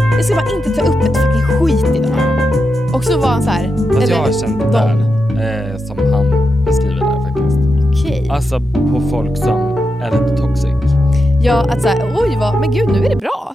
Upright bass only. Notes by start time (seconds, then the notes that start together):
Already playing: A1
0.47 G1
0.81 F1
1.16 C#2
1.85 D2
2.54 B1
3.23 G1
3.92 G#1
4.61 A1
5.30 G#1
5.99 C#2
6.68 C2
7.36 C#2
8.06 B1
8.75 F#1
9.44 A#1
10.13 B1
10.82 C#2
11.51 B1
12.20 A1
12.89 G1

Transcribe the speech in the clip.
jag ska bara inte ta upp ett fucking skit idag. Ja. Och så var han så här. Fast eller jag har känt det de. där eh, som han beskriver där faktiskt. Okej. Alltså på folk som är lite toxic. Ja, att såhär, oj vad, men gud nu är det bra.